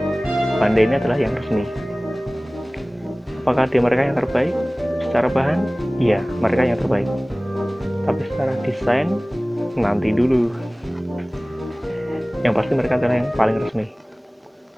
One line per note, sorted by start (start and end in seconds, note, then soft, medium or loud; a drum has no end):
0.00 0.16 G1 medium
0.00 0.10 G3 medium
0.00 0.10 D#4 medium
0.00 0.20 G4 medium
0.00 0.22 G4 medium
0.00 0.24 D#5 medium
0.00 0.25 D#5 loud
0.00 0.70 D#5 medium
0.12 snare medium
0.23 0.66 C2 medium
0.23 0.72 F4 loud
0.23 0.74 A4 medium
0.23 0.71 F5 medium
0.23 0.71 F5 loud
0.23 concert bass drum medium
0.23 snare medium
0.49 0.59 A3 medium
0.49 0.59 D#4 medium
0.49 0.59 F4 medium
0.74 1.17 A#1 medium
0.74 1.28 F4 medium
0.74 1.25 G#4 medium
0.74 1.22 D5 loud
0.74 1.22 D5 medium
0.74 1.25 F5 medium
0.74 concert bass drum medium
0.74 snare medium
1.00 1.10 G#3 soft
1.00 1.10 G#3 medium
1.00 1.10 A#3 medium
1.00 1.10 F4 medium
1.00 snare medium
1.13 snare medium
1.25 1.67 D#2 medium
1.25 2.98 G4 medium
1.25 3.02 G4 medium
1.25 2.76 D#5 medium
1.25 3.01 D#5 medium
1.25 2.76 D#5 medium
1.25 concert bass drum medium
1.25 snare medium
1.50 1.60 G3 medium
1.50 1.60 A#3 soft
1.50 1.60 D#4 medium
1.50 1.61 D#4 medium
1.50 snare medium
1.63 snare medium
1.76 2.14 A#1 medium
1.76 concert bass drum medium
1.76 snare medium
2.02 2.11 G3 soft
2.02 2.11 A#3 soft
2.02 2.11 D#4 soft
2.14 snare soft
2.26 2.68 D#2 medium
2.26 concert bass drum medium
2.26 snare medium
2.52 2.61 G3 soft
2.52 2.62 G3 soft
2.52 2.61 A#3 soft
2.52 2.61 D#4 soft
2.52 2.62 D#4 medium
2.76 3.19 A#1 medium
2.76 concert bass drum medium
2.76 snare medium
3.02 3.11 G3 soft
3.02 3.11 A#3 soft
3.02 3.11 D#4 soft
3.27 3.69 D#2 medium
3.27 3.40 D#4 medium
3.27 3.74 G4 medium
3.27 concert bass drum medium
3.27 snare medium
3.27 crash soft
3.52 3.62 G3 soft
3.52 3.61 A#3 soft
3.52 3.63 A#3 soft
3.52 3.61 D#4 medium
3.52 3.62 D#4 soft
3.52 3.63 F4 medium
3.52 3.61 G4 medium
3.52 snare soft
3.65 snare medium
3.77 4.19 A#1 medium
3.77 4.24 G4 medium
3.77 4.24 A#4 medium
3.77 concert bass drum medium
3.77 snare medium
4.01 4.12 G3 soft
4.01 4.11 A#3 soft
4.01 4.13 A#3 soft
4.01 4.12 D#4 soft
4.01 4.11 G4 soft
4.15 snare soft
4.25 4.70 E2 medium
4.25 4.39 E4 medium
4.25 4.73 C5 medium
4.25 concert bass drum medium
4.25 snare medium
4.52 4.63 G3 medium
4.52 4.61 A#3 medium
4.52 4.63 A#3 medium
4.52 4.61 C4 medium
4.52 4.63 C4 soft
4.52 4.64 D4 medium
4.52 4.62 G4 medium
4.77 5.20 E2 medium
4.77 5.02 C4 medium
4.77 5.29 D5 medium
4.77 concert bass drum medium
4.77 snare medium
5.03 5.14 G3 soft
5.03 5.12 A#3 medium
5.03 5.15 A#3 medium
5.03 5.14 A#3 soft
5.03 5.12 C4 soft
5.03 5.14 C4 soft
5.03 5.12 G4 soft
5.03 snare soft
5.15 snare soft
5.27 5.71 F2 medium
5.27 5.40 G#3 medium
5.27 5.75 C5 medium
5.27 concert bass drum medium
5.27 snare medium
5.52 5.62 G#3 medium
5.52 5.64 G#3 medium
5.52 5.62 C4 medium
5.52 5.78 C4 medium
5.52 5.64 C4 medium
5.52 5.62 F4 medium
5.52 snare soft
5.66 snare medium
5.78 6.21 C2 medium
5.78 6.02 D4 medium
5.78 7.00 F4 medium
5.78 concert bass drum medium
5.78 snare medium
6.03 6.13 G#3 medium
6.03 6.12 C4 medium
6.03 6.15 C4 medium
6.03 6.13 C4 medium
6.03 6.13 F4 medium
6.17 snare soft
6.29 6.71 F2 medium
6.29 6.53 D4 medium
6.29 concert bass drum medium
6.29 snare medium
6.53 6.63 G#3 medium
6.53 6.62 C4 medium
6.53 6.63 C4 medium
6.53 7.26 C4 medium
6.53 6.63 F4 medium
6.79 7.22 C2 medium
6.79 concert bass drum medium
6.79 snare medium
7.03 7.13 G#3 medium
7.03 7.13 C4 medium
7.03 7.13 F4 soft
7.03 snare soft
7.17 snare soft
7.29 7.72 G2 medium
7.29 8.26 A#3 medium
7.29 7.76 G4 medium
7.29 concert bass drum medium
7.29 snare medium
7.29 crash soft
7.54 7.63 G3 medium
7.54 7.64 G3 medium
7.54 7.64 A#3 medium
7.54 7.63 D#4 medium
7.54 7.64 D#4 medium
7.54 snare soft
7.68 snare medium
7.79 8.22 G2 medium
7.79 8.30 A#4 medium
7.79 concert bass drum medium
7.79 snare medium
8.05 8.14 G3 medium
8.05 8.15 G3 medium
8.05 8.14 A#3 medium
8.05 8.14 D#4 medium
8.05 8.14 D#4 soft
8.05 8.14 D#4 medium
8.18 snare soft
8.30 8.73 G#2 medium
8.30 8.54 G#3 medium
8.30 8.77 C5 medium
8.30 concert bass drum medium
8.30 snare medium
8.55 8.65 F3 medium
8.55 8.65 F3 soft
8.55 8.68 A#3 medium
8.55 8.65 C4 medium
8.55 8.66 C4 medium
8.55 8.64 F4 soft
8.81 9.23 G#2 medium
8.81 8.92 C4 soft
8.81 9.28 G4 medium
8.81 concert bass drum medium
8.81 snare medium
9.05 9.15 F3 soft
9.05 9.15 C4 soft
9.05 9.16 C4 soft
9.05 9.17 F4 medium
9.05 9.16 F4 soft
9.05 snare soft
9.18 snare soft
9.31 9.69 A#2 medium
9.31 9.73 D4 medium
9.31 10.83 F4 medium
9.31 concert bass drum medium
9.31 snare medium
9.56 9.66 F3 soft
9.56 9.66 F3 medium
9.56 9.66 A#3 soft
9.56 9.66 D4 soft
9.56 9.66 D4 medium
9.56 9.65 F4 soft
9.56 snare soft
9.69 snare soft
9.81 10.23 F2 medium
9.81 10.33 D4 medium
9.81 concert bass drum medium
9.81 snare medium
10.06 10.16 F3 soft
10.06 10.15 A#3 soft
10.06 10.16 D4 soft
10.06 10.16 F4 soft
10.20 snare soft
10.32 10.74 A#2 medium
10.32 10.81 F4 medium
10.32 concert bass drum medium
10.32 snare medium
10.57 10.67 F3 soft
10.57 10.67 F3 medium
10.57 10.67 A#3 soft
10.57 10.67 D4 soft
10.57 10.66 F4 soft
10.82 11.25 F2 medium
10.82 11.29 G4 soft
10.82 concert bass drum medium
10.82 snare medium
11.07 11.17 F3 soft
11.07 11.17 A#3 soft
11.07 11.16 D4 soft
11.07 11.17 D4 soft
11.07 11.16 F4 soft
11.32 11.75 D#2 medium
11.32 11.79 G4 medium
11.32 concert bass drum medium
11.32 snare medium
11.32 crash soft
11.57 11.66 D#3 soft
11.57 11.68 D#3 soft
11.57 11.68 A#3 soft
11.57 11.66 D#4 medium
11.57 11.68 D#4 soft
11.57 11.67 G4 soft
11.57 snare soft
11.71 snare soft
11.83 12.25 A#1 medium
11.83 11.95 F4 medium
11.83 12.30 A#4 medium
11.83 concert bass drum medium
11.83 snare medium
12.06 12.16 D#3 soft
12.06 12.19 D#3 soft
12.06 12.16 D#4 soft
12.06 12.19 D#4 soft
12.06 12.17 G4 soft
12.06 12.32 G4 soft
12.10 12.19 A#3 soft
12.20 snare soft
12.33 12.75 C2 medium
12.33 12.61 F4 medium
12.33 12.81 C5 medium
12.33 concert bass drum medium
12.33 snare medium
12.57 12.67 D#3 medium
12.57 12.69 D#3 soft
12.57 12.68 C4 soft
12.57 12.67 D#4 soft
12.57 13.34 D#4 medium
12.57 12.69 D#4 soft
12.57 12.67 G4 soft
12.83 13.25 G1 medium
12.83 13.34 D#5 medium
12.83 concert bass drum medium
12.83 snare medium
13.08 13.18 D#3 soft
13.08 13.18 D#3 medium
13.08 13.18 C4 soft
13.08 13.18 D#4 soft
13.08 13.18 D#4 medium
13.08 13.18 G4 soft
13.08 snare soft
13.22 snare soft
13.33 13.70 G#1 medium
13.33 13.61 C4 medium
13.33 13.70 G#4 medium
13.33 concert bass drum medium
13.33 snare medium
13.58 13.68 F3 medium
13.58 13.68 C4 medium
13.58 13.68 D#4 medium
13.58 13.70 D#4 medium
13.58 13.69 F4 soft
13.58 snare soft